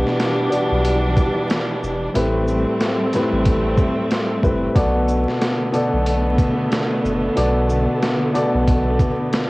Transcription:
0.00 0.45 B2 medium
0.00 2.12 E3 medium
0.00 2.12 G3 medium
0.00 0.46 B3 medium
0.00 2.12 D4 loud
0.00 0.46 F#4 medium
0.00 0.46 G4 medium
0.00 0.46 D5 loud
0.07 snare soft
0.20 snare loud
0.20 closed hi-hat medium
0.49 2.03 B2 medium
0.49 2.03 B3 medium
0.49 2.03 F#4 medium
0.49 2.03 G4 medium
0.49 2.04 D5 loud
0.49 closed hi-hat medium
0.49 shaker medium
0.71 1.21 B1 medium
0.85 closed hi-hat loud
1.17 kick medium
1.17 closed hi-hat medium
1.17 shaker medium
1.50 snare loud
1.50 closed hi-hat medium
1.83 2.08 E1 medium
1.83 shaker soft
2.14 2.65 A1 loud
2.14 3.06 A2 loud
2.14 4.74 G3 medium
2.14 3.06 A3 medium
2.14 4.74 A3 medium
2.14 3.06 C4 medium
2.14 4.74 C4 medium
2.14 3.06 G4 medium
2.14 3.07 B4 loud
2.14 closed hi-hat loud
2.48 shaker medium
2.81 snare loud
2.81 closed hi-hat medium
3.13 4.35 A2 medium
3.13 4.35 A3 medium
3.13 4.35 C4 medium
3.13 4.36 G4 medium
3.13 4.36 B4 loud
3.13 snare soft
3.13 closed hi-hat medium
3.13 shaker medium
3.32 3.82 A1 medium
3.45 kick loud
3.45 closed hi-hat loud
3.77 kick loud
3.77 shaker medium
4.11 snare loud
4.11 closed hi-hat medium
4.42 4.68 F#1 medium
4.42 4.73 A2 medium
4.42 4.73 A3 medium
4.42 4.73 C4 medium
4.42 4.74 G4 medium
4.42 4.74 B4 medium
4.42 kick medium
4.42 shaker soft
4.74 5.26 B1 loud
4.74 5.66 B2 medium
4.74 9.50 D3 medium
4.74 9.50 A3 medium
4.74 5.67 B3 medium
4.74 9.50 B3 medium
4.74 5.67 F#4 medium
4.74 5.67 A4 medium
4.74 5.67 D5 loud
4.74 kick loud
4.74 closed hi-hat loud
5.08 shaker medium
5.28 snare soft
5.42 snare loud
5.42 closed hi-hat medium
5.72 7.25 B2 medium
5.72 7.25 B3 medium
5.72 7.25 F#4 medium
5.72 7.26 A4 medium
5.72 7.26 D5 medium
5.72 closed hi-hat medium
5.72 shaker medium
5.93 6.43 B1 medium
6.06 closed hi-hat loud
6.38 kick medium
6.38 closed hi-hat medium
6.38 shaker medium
6.72 snare loud
6.72 closed hi-hat medium
7.04 7.29 F#1 loud
7.04 shaker soft
7.36 7.87 B1 loud
7.36 8.27 B2 medium
7.36 8.28 B3 medium
7.36 8.28 F#4 medium
7.36 8.28 A4 medium
7.36 8.28 D5 loud
7.36 closed hi-hat loud
7.69 shaker medium
8.02 snare loud
8.02 closed hi-hat medium
8.33 9.50 B2 medium
8.33 9.50 B3 medium
8.33 9.50 F#4 medium
8.33 9.50 A4 medium
8.33 9.50 D5 loud
8.33 closed hi-hat medium
8.33 shaker medium
8.54 9.04 B1 loud
8.68 kick loud
8.68 closed hi-hat loud
8.99 kick medium
8.99 closed hi-hat medium
8.99 shaker medium
9.33 snare loud
9.33 closed hi-hat medium

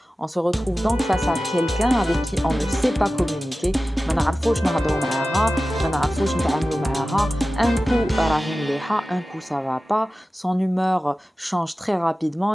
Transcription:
0.53 0.86 A1 medium
0.53 0.63 A3 medium
0.53 kick loud
0.53 closed hi-hat medium
0.67 closed hi-hat soft
0.76 0.86 A3 medium
0.76 2.01 C4 medium
0.76 2.01 G4 medium
0.76 2.01 A4 medium
0.76 2.01 B4 loud
0.76 closed hi-hat medium
0.89 0.98 A1 loud
0.89 closed hi-hat medium
0.99 1.12 A4 medium
0.99 snare loud
0.99 closed hi-hat medium
1.13 kick medium
1.13 closed hi-hat soft
1.22 1.32 D4 loud
1.22 kick medium
1.22 closed hi-hat medium
1.35 snare soft
1.35 closed hi-hat medium
1.45 closed hi-hat medium
1.58 closed hi-hat soft
1.68 2.34 A1 medium
1.68 closed hi-hat medium
1.81 closed hi-hat medium
1.91 snare loud
1.91 closed hi-hat medium
1.91 open hi-hat medium
2.04 2.20 C4 medium
2.04 2.11 E4 loud
2.04 2.20 G4 medium
2.04 2.20 A4 medium
2.04 2.20 B4 loud
2.04 closed hi-hat soft
2.14 2.24 D4 loud
2.14 kick medium
2.14 closed hi-hat medium
2.27 closed hi-hat medium
2.27 closed hi-hat soft
2.37 2.70 A1 loud
2.37 2.47 D4 medium
2.37 kick medium
2.37 closed hi-hat medium
2.50 2.57 A3 loud
2.50 snare soft
2.50 closed hi-hat soft
2.60 2.72 G3 medium
2.60 2.72 C4 medium
2.60 2.72 G4 medium
2.60 2.72 A4 medium
2.60 2.72 B4 medium
2.60 closed hi-hat medium
2.72 2.81 A1 loud
2.72 2.80 G4 medium
2.72 snare soft
2.72 closed hi-hat medium
2.82 3.27 D4 medium
2.82 snare loud
2.82 closed hi-hat medium
2.96 kick loud
2.96 closed hi-hat soft
3.06 closed hi-hat medium
3.18 kick medium
3.18 closed hi-hat medium
3.28 3.38 D4 medium
3.28 closed hi-hat medium
3.41 closed hi-hat soft
3.51 closed hi-hat medium
3.64 3.73 E1 loud
3.64 closed hi-hat medium
3.74 4.17 A1 medium
3.74 snare loud
3.74 closed hi-hat medium
3.87 closed hi-hat soft
3.97 snare medium
3.97 closed hi-hat medium
4.10 4.19 C4 loud
4.10 kick loud
4.10 closed hi-hat medium
4.20 4.53 D2 medium
4.20 7.83 D3 medium
4.20 7.83 F3 medium
4.20 7.83 A3 medium
4.20 7.83 C4 medium
4.20 4.30 D4 loud
4.20 6.01 E5 medium
4.20 kick loud
4.20 closed hi-hat medium
4.33 closed hi-hat soft
4.43 5.67 D4 medium
4.43 4.53 D4 medium
4.43 5.67 E4 medium
4.43 5.67 F4 medium
4.43 5.67 C5 loud
4.43 closed hi-hat medium
4.56 4.64 D2 loud
4.56 closed hi-hat medium
4.65 4.78 D5 medium
4.65 snare loud
4.65 closed hi-hat medium
4.78 kick loud
4.78 closed hi-hat soft
4.89 4.98 G4 loud
4.89 kick medium
4.89 closed hi-hat medium
5.02 snare soft
5.02 closed hi-hat medium
5.11 closed hi-hat medium
5.25 closed hi-hat soft
5.34 6.01 D2 medium
5.34 closed hi-hat medium
5.47 closed hi-hat medium
5.57 snare loud
5.57 closed hi-hat medium
5.57 open hi-hat medium
5.70 5.87 D4 medium
5.70 5.87 E4 medium
5.70 5.87 F4 medium
5.70 5.78 A4 loud
5.70 5.87 C5 loud
5.70 closed hi-hat soft
5.80 5.90 G4 loud
5.80 kick medium
5.80 closed hi-hat medium
5.93 closed hi-hat medium
5.93 closed hi-hat soft
6.03 6.36 D2 loud
6.03 7.85 D4 medium
6.03 6.13 G4 medium
6.03 kick loud
6.03 closed hi-hat medium
6.16 6.24 D4 loud
6.16 snare soft
6.16 closed hi-hat soft
6.26 6.38 C4 medium
6.26 6.38 D4 medium
6.26 6.38 E4 medium
6.26 6.38 F4 medium
6.26 6.38 C5 medium
6.26 closed hi-hat medium
6.39 6.47 D2 loud
6.39 6.46 C5 medium
6.39 snare soft
6.39 closed hi-hat medium
6.48 6.94 G4 medium
6.48 snare loud
6.48 closed hi-hat medium
6.48 closed hi-hat soft
6.62 kick loud
6.62 closed hi-hat soft
6.71 closed hi-hat medium
6.85 kick loud
6.85 closed hi-hat medium
6.95 7.05 G4 medium
6.95 closed hi-hat medium
7.08 closed hi-hat soft
7.17 7.61 A1 medium
7.17 7.27 D5 medium
7.17 closed hi-hat medium
7.31 closed hi-hat medium
7.41 snare loud
7.41 closed hi-hat medium
7.54 closed hi-hat soft
7.63 7.74 C2 medium
7.63 7.76 D4 loud
7.63 7.76 E4 medium
7.63 7.76 F4 medium
7.63 7.76 C5 loud
7.63 snare medium
7.63 closed hi-hat medium
7.77 7.84 A4 medium
7.77 kick loud
7.77 closed hi-hat medium
7.86 8.00 A1 medium
7.86 8.00 A3 medium
7.86 8.00 C4 medium
7.86 8.00 G4 medium
7.86 8.00 A4 medium
7.86 8.00 B4 medium
7.86 kick loud
7.86 snare medium
8.09 8.31 A1 medium
8.09 8.31 A3 medium
8.09 8.27 C4 medium
8.09 8.27 G4 medium
8.09 8.27 A4 medium
8.09 8.27 B4 medium
8.09 kick loud
8.09 crash medium

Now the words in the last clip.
On se retrouve donc face à quelqu'un avec qui on ne sait pas communiquer. ما نعرفوش نهضروا معاها, ما نعرفوش نتعاملوا معاها. Un coup راهي مليحة, un coup ça va pas. Son humeur change très rapidement.